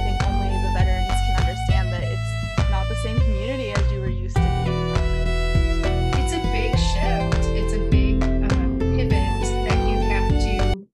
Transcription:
Already playing: upright bass F#1, violin F#5
0.20 upright bass F#1, violin G5, kick, clap
0.51 violin A5
0.80 violin F#5, kick
1.09 upright bass F#1, clap
1.39 upright bass A1, kick, clap
1.69 upright bass A1, violin E5, kick
1.99 upright bass A1, violin E5
2.43 upright bass G1
2.58 upright bass A1, violin D5, kick, clap
3.17 upright bass A1, violin C5, kick
3.76 upright bass B1, kick, clap
4.06 upright bass F#1
4.36 upright bass E1, steel-string acoustic guitar E3, clean electric guitar G4, violin F#5, kick
4.66 steel-string acoustic guitar F#4, clean electric guitar B4, violin D5
4.96 upright bass E1, steel-string acoustic guitar B4, violin E5, kick, clap
5.25 steel-string acoustic guitar F#4, violin E5
5.55 steel-string acoustic guitar E4, kick
5.84 upright bass E1, steel-string acoustic guitar F#4, clean electric guitar D5, violin F#5, clap
6.13 upright bass G1, steel-string acoustic guitar E4, kick, clap
6.44 upright bass F#1, steel-string acoustic guitar B4
6.73 upright bass E1, steel-string acoustic guitar E3, clean electric guitar C5, violin A5, kick
7.02 steel-string acoustic guitar G4, clean electric guitar D5, violin G5
7.18 upright bass G1, violin C5
7.32 upright bass E1, steel-string acoustic guitar A4, kick, clap
7.62 steel-string acoustic guitar G4
7.92 upright bass E1, steel-string acoustic guitar C4, kick
8.21 steel-string acoustic guitar G4, clean electric guitar E5, clap
8.51 upright bass F#1, steel-string acoustic guitar C4, clean electric guitar C5, kick, clap
8.80 upright bass E1, steel-string acoustic guitar A4, clean electric guitar A4
9.10 upright bass F#1, steel-string acoustic guitar F#3, clean electric guitar A4, violin A5, kick
9.41 steel-string acoustic guitar F#4, clean electric guitar B4, violin F#5
9.70 upright bass F#1, steel-string acoustic guitar A4, violin G5, kick, clap
10.00 steel-string acoustic guitar F#4, violin A5
10.30 steel-string acoustic guitar D4, violin F#5, kick
10.59 upright bass F#1, steel-string acoustic guitar F#4, clean electric guitar D5, clap

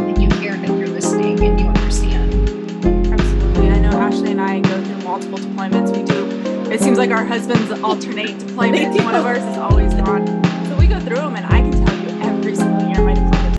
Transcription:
Already playing: synth keys F3 G3 C4 D#4 G4 G5, nylon-string guitar F4
0.00 synth keys G#3
0.16 sub bass G1, closed hi-hat
0.30 snare, closed hi-hat
0.52 closed hi-hat
0.66 synth keys F3 G#3 C4 D#4 G4, closed hi-hat
0.86 closed hi-hat
1.03 synth keys F3 G#3 C4 D#4 G4, closed hi-hat
1.13 synth keys G#4
1.23 closed hi-hat
1.37 sub bass F1, nylon-string guitar G#4, closed hi-hat
1.58 closed hi-hat
1.75 snare, closed hi-hat
1.96 closed hi-hat
2.11 closed hi-hat
2.32 sub bass G1, closed hi-hat
2.47 closed hi-hat
2.69 closed hi-hat
2.82 sub bass F1, synth keys F3 G#3 C4 D#4, nylon-string guitar F4, closed hi-hat
2.87 synth keys F4
3.04 closed hi-hat
3.18 sub bass G1, snare, closed hi-hat
3.40 closed hi-hat
3.55 sub bass G#1, synth keys F3 G#3 C4 D#4 G4, closed hi-hat
3.74 closed hi-hat
3.91 synth keys G3 A3 C#4 F4 G4, closed hi-hat
3.98 synth keys A#3
4.12 closed hi-hat
4.26 closed hi-hat
4.48 closed hi-hat
4.64 snare, closed hi-hat
4.85 closed hi-hat
5.00 closed hi-hat
5.22 closed hi-hat
5.37 closed hi-hat
5.58 closed hi-hat
5.71 synth keys G3 A#3 C#4 F4 A#4, closed hi-hat
5.94 closed hi-hat
6.09 synth keys F4 C#5, snare, closed hi-hat
6.31 closed hi-hat
6.45 synth keys D#4 C5, closed hi-hat
6.65 synth keys C#4 A#4, closed hi-hat
6.80 synth keys G3 A#3 C4 E4 G4, closed hi-hat
7.02 closed hi-hat
7.17 closed hi-hat
7.38 closed hi-hat
7.55 snare, closed hi-hat
7.76 closed hi-hat
7.91 closed hi-hat
8.12 closed hi-hat
8.27 closed hi-hat
8.48 closed hi-hat
8.61 synth keys G3 A#3 C4 E4 A#4 A#5, closed hi-hat
8.83 synth keys G5, closed hi-hat
8.98 synth keys A#4 F5, snare, closed hi-hat
9.20 synth keys E4 C5 E5, closed hi-hat
9.35 closed hi-hat
9.47 synth keys E5
9.54 synth keys G4 E5, closed hi-hat
9.69 sub bass F1, synth keys F3 G#3 C4 D#4 F#4, kick, closed hi-hat
9.79 synth keys G5
9.91 closed hi-hat
10.06 nylon-string guitar G#4, closed hi-hat
10.27 closed hi-hat
10.44 snare, closed hi-hat
10.65 closed hi-hat
10.79 kick, closed hi-hat
11.00 closed hi-hat
11.16 closed hi-hat
11.37 closed hi-hat
11.49 synth keys F3 G#3 C4 D#4 G#4, nylon-string guitar F4, kick, closed hi-hat
11.72 sub bass G1, closed hi-hat
11.86 snare, closed hi-hat
12.09 closed hi-hat
12.22 synth keys F3 G#3 C4 D#4 G4, closed hi-hat
12.43 closed hi-hat
12.58 synth keys F3 G#3 C4 D#4 G5, closed hi-hat
12.80 closed hi-hat
12.94 sub bass F1, nylon-string guitar G#4, closed hi-hat
13.16 closed hi-hat
13.33 snare, closed hi-hat

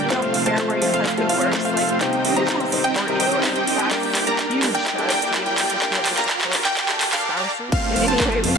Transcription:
Already playing: riser
0.10 analog synth pad C3 F3 A3 F4, grand piano A3 C4 F4 C5, supersaw synth A3 C4 F4 C5 F5, digital synth lead F5, kick, clap, closed hi-hat
0.22 closed hi-hat
0.34 detuned saw bass F1, open hi-hat
0.45 grand piano A3 C4 F4 C5, supersaw synth A3 C4 F4 C5 A5, digital synth lead A5, closed hi-hat
0.58 kick, clap, closed hi-hat
0.70 closed hi-hat
0.81 detuned saw bass F2, grand piano A3 C4 F4 C5, open hi-hat
0.94 supersaw synth A3 C4 F4 C5 F5, digital synth lead F5, closed hi-hat
1.06 kick, clap, closed hi-hat
1.17 grand piano A3 C4 F4 A4, closed hi-hat
1.29 detuned saw bass C2, supersaw synth A3 C4 F4 C5 F5, digital synth lead F5, open hi-hat
1.41 detuned saw bass F1, closed hi-hat
1.53 grand piano A3 C4 F4 C5, kick, clap, closed hi-hat
1.65 supersaw synth A3 C4 F4 C5 F5, digital synth lead F5, closed hi-hat
1.77 detuned saw bass F1, open hi-hat
1.89 closed hi-hat
2.00 grand piano C3 G3 C4 D#4 C5, analog synth pad D#3 G3 C4 G4, supersaw synth C4 D#4 G4 D#5 G5, digital synth lead G5, kick, clap, closed hi-hat
2.13 closed hi-hat
2.25 detuned saw bass C2, open hi-hat
2.36 grand piano C3 G3 C4 D#4 C5, supersaw synth C4 D#4 G4 D#5 A#5, digital synth lead A#5, closed hi-hat
2.48 kick, clap, closed hi-hat
2.60 closed hi-hat
2.72 detuned saw bass G1, grand piano C3 G3 C4 D#4 C5, open hi-hat
2.84 supersaw synth C4 D#4 G4 D#5 G5, digital synth lead G5, closed hi-hat
2.96 kick, clap, closed hi-hat
3.07 grand piano C3 G3 C4 D#4 A#4, closed hi-hat
3.20 detuned saw bass G1, supersaw synth C4 D#4 G4 D#5 G5, digital synth lead G5, open hi-hat
3.32 detuned saw bass C2, closed hi-hat
3.43 grand piano C3 G3 C4 D#4 C5, kick, clap, open hi-hat
3.56 supersaw synth C4 D#4 G4 D#5 G5, digital synth lead G5, closed hi-hat
3.67 detuned saw bass C2, open hi-hat
3.79 closed hi-hat
3.91 grand piano G2 G3 A#3 D4 A#4, analog synth pad D3 A#3, supersaw synth A#3 D4 G4 D5 G5, digital synth lead G5, kick, clap, closed hi-hat
4.03 closed hi-hat
4.15 detuned saw bass G1, clap, open hi-hat
4.26 grand piano G2 G3 A#3 D4 A#4, supersaw synth A#3 D4 G4 D5 A#5, digital synth lead A#5, closed hi-hat
4.39 kick, clap, closed hi-hat
4.51 closed hi-hat
4.62 grand piano G2 G3 A#3 D4 A#4, detuned saw bass G2, clap, open hi-hat
4.75 supersaw synth A#3 D4 G4 D5 G5, digital synth lead G5, closed hi-hat
4.86 kick, clap, closed hi-hat
4.98 grand piano G2 G3 A#3 D4 A4, closed hi-hat
5.10 detuned saw bass D2, supersaw synth A#3 D4 G4 D5 G5, digital synth lead G5, clap, open hi-hat
5.22 detuned saw bass G1, closed hi-hat
5.34 grand piano G2 G3 A#3 D4 A#4, kick, clap, closed hi-hat
5.46 supersaw synth A#3 D4 G4 D5 G5, digital synth lead G5, closed hi-hat
5.58 detuned saw bass G1, clap, open hi-hat
5.70 closed hi-hat
5.81 grand piano G2 G3 A#3 D4 A#4, supersaw synth A#3 D4 G4 D5 G5, analog synth pad F4, digital synth lead G5, kick, clap, closed hi-hat
5.94 clap, closed hi-hat
6.05 detuned saw bass G1, clap, open hi-hat
6.17 grand piano G2 G3 A#3 D4 A#4, supersaw synth A#3 D4 G4 D5 A#5, digital synth lead A#5, clap, closed hi-hat
6.29 kick, clap, closed hi-hat
6.41 clap, closed hi-hat
6.53 grand piano G2 G3 A#3 D4 A#4, detuned saw bass G2, clap, open hi-hat
6.65 supersaw synth A#3 D4 G4 D5 G5, digital synth lead G5, clap, closed hi-hat
6.77 kick, clap, closed hi-hat
6.88 grand piano G2 G3 A#3 D4 A4, clap, closed hi-hat
7.01 detuned saw bass G1, clap, open hi-hat
7.12 grand piano G2 G3 A#3 D4 A4, detuned saw bass G2, supersaw synth A#3 D4 G4 D5 F5, digital synth lead F5, clap, closed hi-hat
7.36 supersaw synth A#3 D4 G4 D5 A#5
7.72 analog synth pad C3 F3 A3 F4, supersaw synth A3 C4 F4 C5 F5, digital synth lead F5, kick, closed hi-hat, crash, ride, downlifter
7.84 closed hi-hat
7.96 detuned saw bass F1, open hi-hat, ride
8.08 supersaw synth A3 C4 F4 C5 A5, digital synth lead A5, closed hi-hat
8.20 kick, clap, closed hi-hat, ride
8.32 closed hi-hat
8.44 detuned saw bass F2, open hi-hat, ride

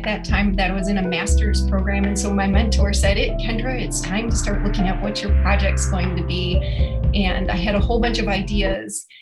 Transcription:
Already playing: 808-style bass F1, ambient pad C3 F3 A3 E4
0.03 finger snap, closed hi-hat
0.29 808-style bass F1, kick, closed hi-hat
0.54 808-style bass E1, closed hi-hat
0.79 felt piano E5, closed hi-hat
1.04 ambient pad C3 G3 B3, felt piano B4, closed hi-hat
1.29 808-style bass C2, closed hi-hat
1.54 closed hi-hat
1.79 closed hi-hat
2.04 finger snap, closed hi-hat
2.29 closed hi-hat
2.53 808-style bass C2, felt piano C5, kick, closed hi-hat
2.79 808-style bass C2, felt piano D5, kick, closed hi-hat
3.04 808-style bass D1, ambient pad A3 D4 F4, kick, closed hi-hat, noise sweep
3.28 felt piano E5, closed hi-hat
3.54 closed hi-hat
3.79 closed hi-hat
4.03 finger snap, closed hi-hat
4.29 808-style bass D1, kick, closed hi-hat
4.54 808-style bass D1, closed hi-hat
4.79 felt piano F5, closed hi-hat
5.04 ambient pad B2 G4, felt piano C5, closed hi-hat
5.29 808-style bass C2, closed hi-hat
5.54 closed hi-hat
5.79 open hi-hat
6.03 finger snap, closed hi-hat
6.29 closed hi-hat
6.53 808-style bass A1, felt piano D5, kick, closed hi-hat
6.79 808-style bass A1, felt piano C5, kick, closed hi-hat
7.04 808-style bass F1, ambient pad C3 F3 A3 E4, kick, closed hi-hat, impact
7.29 felt piano C5, closed hi-hat
7.37 closed hi-hat
7.45 closed hi-hat
7.54 closed hi-hat
7.79 808-style bass F1, kick, closed hi-hat
8.03 finger snap, closed hi-hat
8.29 808-style bass A1, closed hi-hat
8.41 808-style bass F1
8.54 808-style bass E1, closed hi-hat
8.66 cross-stick

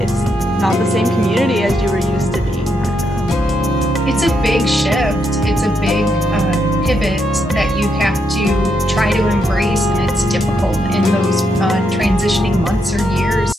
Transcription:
Already playing: fretless electric bass F#1, analog synth pad A#2 G#3 F4, nylon-string guitar F#3 A#3 F4 G#4
0.07 muted trumpet G#4, open hi-hat, shaker
0.26 kick, mid tom, open hi-hat, low conga, shaker
0.40 fretless electric bass F#2, high conga, shaker
0.59 shaker
0.70 nylon-string guitar F#3 A#3 F4, muted trumpet C5, mid tom, open hi-hat, shaker
0.74 nylon-string guitar G#4
0.91 open hi-hat
1.06 shaker
1.23 mid tom, open hi-hat, high conga, shaker
1.37 muted trumpet A#4, cross-stick, open hi-hat, shaker
1.56 shaker
1.67 fretless electric bass F#1, nylon-string guitar F#3 A#3 F4, muted trumpet G#4, kick, mid tom, low conga, shaker
1.71 nylon-string guitar G#4
1.88 open hi-hat, shaker
2.02 open hi-hat, shaker
2.20 mid tom, high conga, shaker
2.34 fretless electric bass F#1, kick, cross-stick, low conga, shaker
2.53 shaker
2.66 muted trumpet G#4, mid tom, open hi-hat, shaker
2.84 open hi-hat, low conga, shaker
2.99 high conga, shaker
3.17 mid tom, shaker
3.28 fretless electric bass C#2, nylon-string guitar F3 C#4 D#4, analog synth pad F3 D#4, muted trumpet C5, kick, open hi-hat, shaker
3.32 nylon-string guitar C5
3.49 open hi-hat
3.63 mid tom, shaker
3.81 open hi-hat, high conga, shaker
3.95 muted trumpet A#4, cross-stick, open hi-hat, shaker
4.14 mid tom, shaker
4.25 fretless electric bass C#2, nylon-string guitar F3 C#4 D#4, muted trumpet G#4, kick, low conga, shaker
4.29 nylon-string guitar C5
4.46 open hi-hat, shaker
4.60 mid tom, open hi-hat, shaker
4.78 high conga, shaker
4.92 kick, cross-stick, low conga, shaker
5.10 mid tom, shaker
5.24 muted trumpet G#4, open hi-hat, shaker
5.42 kick, open hi-hat, low conga, shaker
5.56 fretless electric bass G#1, mid tom, high conga, shaker
5.75 shaker
5.86 nylon-string guitar F3 C#4 D#4, muted trumpet C5, open hi-hat, shaker
5.90 nylon-string guitar C5
6.07 mid tom, open hi-hat
6.22 shaker
6.39 open hi-hat, high conga, shaker
6.53 cross-stick, mid tom, open hi-hat, shaker
6.72 shaker
6.83 fretless electric bass C#2, nylon-string guitar F3 C#4 D#4, kick, low conga, shaker
6.87 nylon-string guitar C#5
7.04 mid tom, open hi-hat, shaker
7.18 muted trumpet C#5, open hi-hat, shaker
7.36 high conga, shaker
7.45 muted trumpet D#5
7.49 fretless electric bass C#2, muted trumpet C#5, kick, cross-stick, mid tom, low conga, shaker
7.69 shaker
7.82 muted trumpet G#4, open hi-hat, shaker
8.01 mid tom, open hi-hat, low conga, shaker
8.15 high conga, shaker
8.33 open hi-hat, shaker
8.45 fretless electric bass F#1, analog synth pad A#2 G#3 F4, nylon-string guitar F#3 A#3 F4, muted trumpet C5, kick, open hi-hat, shaker
8.49 nylon-string guitar G#4
8.65 mid tom, open hi-hat
8.80 shaker
8.97 open hi-hat, high conga, shaker
9.12 muted trumpet A#4, cross-stick, mid tom, open hi-hat, shaker
9.31 shaker
9.41 fretless electric bass F#1, nylon-string guitar F#3 A#3 F4, muted trumpet G#4, kick, low conga, shaker
9.45 nylon-string guitar G#4
9.62 mid tom, open hi-hat, shaker
9.76 open hi-hat, shaker
9.95 high conga, shaker
10.07 kick, cross-stick, mid tom, low conga, shaker
10.28 shaker
10.41 muted trumpet G#4, open hi-hat, shaker
10.58 kick, mid tom, open hi-hat, low conga, shaker
10.73 fretless electric bass F#2, high conga, shaker
10.92 shaker
11.03 nylon-string guitar F#3 A#3 F4, muted trumpet C5, mid tom, open hi-hat, shaker
11.07 nylon-string guitar G#4
11.24 open hi-hat
11.38 shaker
11.55 mid tom, open hi-hat, high conga, shaker
11.70 muted trumpet A#4, cross-stick, open hi-hat, shaker
11.89 shaker
11.99 fretless electric bass F#1, nylon-string guitar F#3 A#3 F4, muted trumpet G#4, kick, mid tom, low conga, shaker
12.04 nylon-string guitar G#4
12.20 open hi-hat, shaker
12.35 open hi-hat, shaker
12.53 mid tom, high conga, shaker
12.66 fretless electric bass F#1, kick, cross-stick, low conga, shaker
12.85 shaker
12.99 muted trumpet A#4, mid tom, open hi-hat, shaker
13.16 open hi-hat, low conga, shaker
13.31 high conga, shaker
13.49 mid tom

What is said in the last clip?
it's not the same community as you were used to being part of. It's a big shift. It's a big uh, pivot that you have to try to embrace. And it's difficult in those uh, transitioning months or years